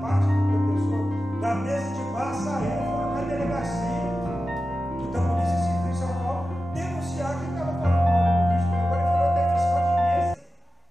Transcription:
<<
  \new Staff \with { instrumentName = "Harp" } { \time 3/4 \key f \major \tempo 4 = 70 << { r16 bes''2~ bes''8. | r16 c'''8. r16 bes''4 bes''8. | r16 a''2~ a''8.~ | a''16 a''2~ a''8. | } \\ { <c'' e''>8 c''16 e'16 bes''16 c''16 e'16 g16 bes''16 c''16 e'16 g16 | f''8 c''16 f'16 f''8 d''16 f'16 e''8 c''16 e'16 | f''8 c''16 f'16 a''16 c''16 f'16 c16 a''16 c''16 f'16 c16 | f''8 g''16 f''16 c''16 f''16 e''16 f''16 c''16 f''16 a''16 f'16 | } >> }
  \new Staff \with { instrumentName = "Harp" } { \clef bass \time 3/4 \key f \major <g, c'>8 c'2 c'8 | a,,4 bes,,4 c,4 | f,8 c'2 c'8 | f,2. | }
>>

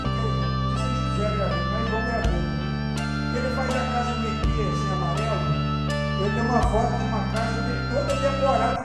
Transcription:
<<
  \new Staff \with { instrumentName = "Glockenspiel" } { \time 3/4 \key d \minor \tempo 4 = 82 f''''8 a'''8 f''''8 f''''8 a'''8 e'''8 | a'''4 g'''4 f''''8 f''''8~ | f''''8 a'''8 f''''8 f''''8 a'''8 e'''8 | a'''4 g'''4 f''''8 f''''8 | }
  \new Staff \with { instrumentName = "Lead electric guitar" } { \time 3/4 \key d \minor d''4 e''4 d''8 a''8 | g''4 f''4 e''4 | d''4 e''4 d''8 a''8 | g''4 f''4 e''4 | }
  \new Staff \with { instrumentName = "Clean electric guitar" } { \time 3/4 \key d \minor c8 c'8 d'8 f8 d'8 c'8 | d8 a8 d'8 d8 d'8 a8 | d8 a8 d'8 d8 d'8 a8 | c8 c'8 d'8 g8 d'8 c'8 | }
  \new Staff \with { instrumentName = "Fingered electric bass" } { \clef bass \time 3/4 \key d \minor c,2. | d,2. | d,2. | c,2. | }
  \new DrumStaff \with { instrumentName = "Drums" } \drummode { \time 3/4 r4 r4 r4 | <bd cymr>4 cymr4 cymr4 | <bd cymr>4 cymr4 cymr4 | <bd cymr>4 cymr4 cymr4 | }
>>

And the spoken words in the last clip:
o que é João, podia ser José Graveto, não é João Graveto, né? Ele faz a casa no IP, assim, amarelo. Eu tenho uma foto de uma casa de, toda decorada